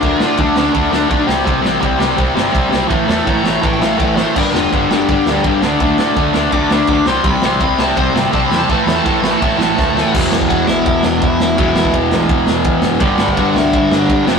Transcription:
<<
  \new Staff \with { instrumentName = "Lead electric guitar" } { \time 4/4 \key g \major \tempo 4 = 166 bes'8 f'8 d'8 d'2 r8 | r1 | r4 bes''4 g''8 f''8 d''8 c''8 | bes'8 f'8 d'8 g'2 r8 |
r2 d'''8 r8 d'''8 c'''8 | b''8 c'''8 b''8 a''8 c''8 r8 \tuplet 3/2 { a''8 b''8 a''8 } | \tuplet 3/2 { a''8 b''8 a''8 a''8 b''8 a''8 } a''2 | r4 <fis' fis''>8 <e' e''>8 <e' e''>8 <d' d''>8 <e' e''>8 <e' e''>8 |
<e' e''>4 r2. | r4 <fis' fis''>8 <e' e''>8 <e' e''>8 <d' d''>8 <d' d''>4 | }
  \new Staff \with { instrumentName = "Distorted electric guitar" } { \clef bass \time 4/4 \key g \major <d a d'>8 <d a d'>8 <d a d'>8 <d a d'>8 <d a d'>8 <d a d'>8 <d a d'>8 <c g c'>8 | <c g c'>8 <c g c'>8 <c g c'>8 <c g c'>8 <c g c'>8 <c g c'>8 <c g c'>8 <c g c'>8 | <a, e a>8 <a, e a>8 <a, e a>8 <a, e a>8 <a, e a>8 <a, e a>8 <a, e a>8 <a, e a>8 | <g, d g>8 <g, d g>8 <g, d g>8 <g, d g>8 <g, d g>8 <g, d g>8 <g, d g>8 <d a d'>8 |
<d a d'>8 <d a d'>8 <d a d'>8 <d a d'>8 <d a d'>8 <d a d'>8 <d a d'>8 <c g c'>8 | <c g c'>8 <c g c'>8 <c g c'>8 <c g c'>8 <c g c'>8 <c g c'>8 <c g c'>8 <c g c'>8 | <a, e a>8 <a, e a>8 <a, e a>8 <a, e a>8 <a, e a>8 <a, e a>8 <a, e a>8 <a, e a>8 | <e, b, e>1 |
<e, b, e>1 | <g, d g>2.~ <g, d g>8 <f, c f>8 | }
  \new Staff \with { instrumentName = "Picked electric bass" } { \clef bass \time 4/4 \key g \major d,8 a,8 d,8 d,8 d,8 d,8 b,,8 c,8 | c,8 a,,8 c,8 c,8 c,8 g,,8 c,8 b,,8 | a,,8 e,8 a,,8 a,,8 a,,8 a,,8 a,,4 | g,,8 e,,8 g,,8 g,,8 g,,8 d,8 g,,8 d,8 |
d,8 a,8 d,8 d,8 d,8 d,8 d,8 c,8 | c,8 a,,8 c,8 c,8 c,8 g,,8 c,8 e,8 | a,,8 e,8 a,,8 a,,8 a,,8 a,,8 d,4 | e,,8 e,,8 e,,8 a,,8 e,,8 e,,8 e,8 e,,8 |
e,,8 e,,8 e,,8 a,,8 e,,8 e,,8 e,8 fis,,8 | g,,8 g,,8 g,,8 c,8 g,,8 g,,8 g,8 f,,8 | }
  \new DrumStaff \with { instrumentName = "Drums" } \drummode { \time 4/4 <bd cymr>8 sn8 <bd cymr>8 sn8 <bd cymr>8 sn8 <bd cymr>8 sn8 | <bd cymr>8 sn8 <bd cymr>8 sn8 <bd cymr>8 sn8 <bd cymr>8 sn8 | <bd cymr>8 sn8 <bd cymr>8 sn8 <bd cymr>8 sn8 <bd cymr>8 sn8 | <cymc bd>8 sn8 <bd cymr>8 sn8 <bd cymr>8 sn8 <bd cymr>8 sn8 |
<bd cymr>8 sn8 <bd cymr>8 sn8 <bd cymr>8 sn8 <bd cymr>8 sn8 | <bd cymr>8 sn8 <bd cymr>8 sn8 <bd cymr>8 sn8 <bd cymr>8 sn8 | <bd cymr>8 sn8 <bd cymr>8 sn8 <bd cymr>8 sn8 <bd sn>8 sn8 | <cymc bd>8 sn16 bd16 <bd cymr>8 sn8 <bd cymr>8 sn8 <bd cymr>8 sn8 |
<bd cymr>8 sn16 bd16 <bd cymr>8 sn8 <bd cymr>8 sn8 <bd cymr>8 sn8 | <bd cymr>8 sn16 bd16 <bd cymr>8 sn8 <bd cymr>8 sn8 <bd cymr>8 sn8 | }
>>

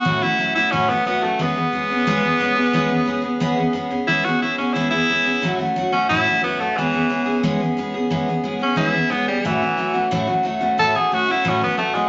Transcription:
<<
  \new Staff \with { instrumentName = "Tenor saxophone" } { \time 4/4 \key e \major \tempo 4 = 179 fis'8 e'4 e'8 cis'8 b8 b8 a8 | b1~ | b2. r4 | e'8 fis'8 e'8 cis'8 e'8 e'4.~ |
e'8 r4 cis'8 e'4 b8 a8 | e2 r2 | r4. cis'8 e'4 b8 g8 | e2 r2 |
a'8 gis'8 fis'8 e'8 cis'8 b8 a8 gis8 | }
  \new Staff \with { instrumentName = "Steel-string acoustic guitar" } { \time 4/4 \key e \major <a, e fis a cis' fis'>8 <fis a cis' fis'>8 <fis a cis' fis'>8 <fis a cis' fis'>8 <a, e fis a cis' fis'>8 <fis a cis' fis'>8 <fis a cis' fis'>8 <fis a cis' fis'>8 | <e gis b cis' gis'>8 <b cis' gis'>8 <gis b cis' gis'>8 <b cis' gis'>8 <e gis b cis' gis'>8 <b cis' gis'>8 <gis b cis' gis'>8 <b cis' gis'>8 | <e gis b cis' gis'>8 <b cis' gis'>8 <gis b cis' gis'>8 <b cis' gis'>8 <e gis b cis' gis'>8 <b cis' gis'>8 <gis b cis' gis'>8 <b cis' gis'>8 | <e gis b cis' gis'>8 <b cis' gis'>8 <gis b cis' gis'>8 <b cis' gis'>8 <e gis b cis' gis'>8 <b cis' gis'>8 <gis b cis' gis'>8 <b cis' gis'>8 |
<a, e fis a cis' fis'>8 <fis a cis' fis'>8 <fis a cis' fis'>8 <fis a cis' fis'>8 <a, e fis a cis' fis'>8 <fis a cis' fis'>8 <fis a cis' fis'>8 <fis a cis' fis'>8 | <e gis b cis' gis'>8 <b cis' gis'>8 <gis b cis' gis'>8 <b cis' gis'>8 <e gis b cis' gis'>8 <b cis' gis'>8 <gis b cis' gis'>8 <b cis' gis'>8 | <e gis b cis' gis'>8 <b cis' gis'>8 <gis b cis' gis'>8 <b cis' gis'>8 <e gis b cis' gis'>8 <b cis' gis'>8 <gis b cis' gis'>8 <b cis' gis'>8 | <a, e fis a cis' fis'>8 <fis a cis' fis'>8 <fis a cis' fis'>8 <fis a cis' fis'>8 <a, e fis a cis' fis'>8 <fis a cis' fis'>8 <fis a cis' fis'>8 <fis a cis' fis'>8 |
<a, e fis a cis' fis'>8 <fis a cis' fis'>8 <fis a cis' fis'>8 <fis a cis' fis'>8 <a, e fis a cis' fis'>8 <fis a cis' fis'>8 <fis a cis' fis'>8 <fis a cis' fis'>8 | }
>>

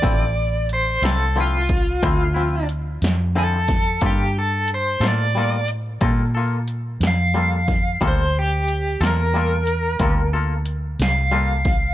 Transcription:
<<
  \new Staff \with { instrumentName = "Overdriven electric guitar" } { \time 12/8 \key g \dorian \tempo 4. = 60 d''4 c''8 a'8 f'2 r4 a'4 | g'8 a'8 c''8 d''4 r2 f''4. | c''8 g'4 bes'2 r4 f''4. | }
  \new Staff \with { instrumentName = "Clean electric guitar" } { \time 12/8 \key g \dorian <d f c' e'>8 r4 <f c' e'>8 <d f c' e'>8 r8 <d f c' e'>8 <f c' e'>8 r4 <d f c' e'>8 r8 | <g bes f' a'>8 r4 <bes f' a'>8 <g bes f' a'>8 r8 <g bes f' a'>8 <bes f' a'>8 r4 <g bes f' a'>8 r8 | <g bes f' a'>8 r4 <bes f' a'>8 <g bes f' a'>8 r8 <g bes f' a'>8 <bes f' a'>8 r4 <g bes f' a'>8 r8 | }
  \new Staff \with { instrumentName = "Fingered electric bass" } { \clef bass \time 12/8 \key g \dorian a,,4. c,4. d,4. f,4. | g,4. a,4. bes,4. f,4. | d,4. e,4. d,4. c,4. | }
  \new DrumStaff \with { instrumentName = "Drums" } \drummode { \time 12/8 <hh bd>4 hh8 <hh sn>4 <hh bd>8 <hh bd>4 hh8 <hh sn>4 <hh bd sn>8 | <hh bd>4 hh8 <hh sn>4 hh8 <hh bd>4 hh8 <hh sn>4 <hh bd sn>8 | <hh bd>4 hh8 <hh sn>4 hh8 <hh bd>4 hh8 <hh sn>4 <hh bd sn>8 | }
>>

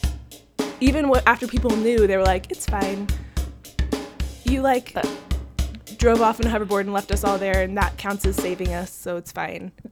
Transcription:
\new DrumStaff \with { instrumentName = "Drums" } \drummode { \time 4/4 \tempo 4 = 108 <hh bd>8 hh8 <hh sn>8 <hh bd>8 <hh bd>8 hh16 bd16 <hh sn>8 <hh bd>8 | <hh bd>8 hh16 bd16 <hh sn>8 <hh bd>8 <hh bd>8 hh16 bd16 <hh sn>8 <hho bd>8 | <hh bd>8 hh8 <hh sn>8 <hh bd>8 <hh bd>8 hh16 bd16 <hh sn>8 <hh bd>8 | hh8 hh16 bd16 <hh sn>8 <hh bd>8 <hh bd>8 hh16 bd16 <hh sn>8 <hho bd>8 | }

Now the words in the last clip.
even after people knew, they were like, it's fine. You like drove off in a hoverboard and left us all there, and that counts as saving us, so it's fine.